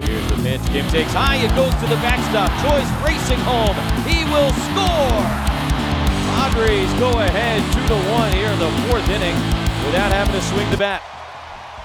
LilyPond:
<<
  \new Staff \with { instrumentName = "Overdriven electric guitar" } { \clef bass \time 4/4 \key d \lydian \tempo 4 = 200 <e gis b>4 <e gis>8 r8 <b, dis fis>4 <b, dis fis>4 | <a, e a>4 <a, e>8 r8 <d a d'>4 <d a d'>4 | <e gis b>4 <e gis>8 r8 <b, dis fis>4 <b, dis fis>4 | <a, e a>4 <a, e>8 r8 <d a d'>4 <d a d'>4 |
<e gis b>4 <e gis>8 r8 <d a c'>4 <d a c'>4 | \key a \mixolydian <g, d g b d'>2 <g, d g b d'>2 | <d fis a d'>2 <d fis a d'>4. <a, e a cis' e'>8~ | <a, e a cis' e'>4. <a, e a cis' e'>2 <a, e a cis' e'>8~ |
<a, e a cis' e'>4. <a, e a cis' e'>2 r8 | }
  \new Staff \with { instrumentName = "Distorted electric guitar" } { \clef bass \time 4/4 \key d \lydian <e, b, e>4 <e, b,>8 r8 <b, fis b>4 <b, fis b>4 | <a, e a>4 <a, e>8 r8 <d a d'>4 <d a d'>4 | <e, b, e>4 <e, b,>8 r8 <b, fis b>4 <b, fis b>4 | <a, e a>4 <a, e>8 r8 <d a d'>4 <d a d'>4 |
<e, b, e>4 <e, b,>8 r8 <d a d'>4 <d a d'>4 | \key a \mixolydian <g, d g>4. <g, d g>2~ <g, d g>8 | <d a d'>4. <d a d'>2 <a, e a>8~ | <a, e a>4 <a, e a>2~ <a, e a>8 <a, e a>8~ |
<a, e a>4 <a, e a>2~ <a, e a>8 r8 | }
  \new Staff \with { instrumentName = "Picked electric bass" } { \clef bass \time 4/4 \key d \lydian e,,8 e,,8 e,,8 a,,8 b,,8 b,,8 b,,8 gis,,8 | a,,8 a,,8 e,8 d,8 d,8 d,8 d,8 d,8 | e,,8 e,,8 e,,8 e,,8 b,,8 b,,8 b,,8 b,,8 | a,,8 a,,8 a,,8 d,8 d,8 d,8 d,8 fis,8 |
e,,8 e,,8 e,,8 cis,8 d,8 d,8 d,8 d,8 | \key a \mixolydian g,,8 g,,8 e,8 g,,8 g,,8 g,,8 g,,4 | d,8 d,8 d,8 d,8 d,8 d,8 d,8 a,,8 | a,,8 a,,8 g,8 a,,8 a,,8 a,,8 a,,4 |
a,,8 a,,8 a,,8 a,,8 a,,8 a,,8 a,,8 fis,,8 | }
  \new DrumStaff \with { instrumentName = "Drums" } \drummode { \time 4/4 <hho bd>8. bd16 <hho sn>4 <hho bd>8. bd16 <hho sn>4 | <hho bd>8. bd16 <hho sn>8 bd8 hho8. bd16 <hho sn>4 | <hho bd>8. bd16 <hho sn>4 <hho bd>8. bd16 <hho sn>4 | <hho bd>8. bd16 <hho sn>8 bd8 hho8. bd16 <hho sn>4 |
<hho bd>8. bd16 <hho sn>4 bd8. bd16 sn8 tomfh8 | <cymc bd>8 cymc8 <cymc sn>8 <cymc bd>8 <cymc bd>8 cymc8 <cymc sn>8 <cymc bd>8 | <cymc bd>8 cymc8 <cymc sn>8 <cymc bd>8 <cymc bd>8 cymc8 <cymc sn>8 <cymc bd>8 | cymc8 cymc8 <cymc sn>8 <cymc bd>8 <cymc bd>8 cymc8 <cymc sn>8 <cymc bd>8 |
<cymc bd>8 cymc8 <cymc sn>8 <cymc bd>8 <cymc bd>8 cymc8 sn8 sn8 | }
>>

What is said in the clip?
Here's the pitch. Kim takes high. It goes to the backstop. Choi's racing home. He will score. Padres go ahead 2 to 1 here in the fourth inning without having to swing the bat.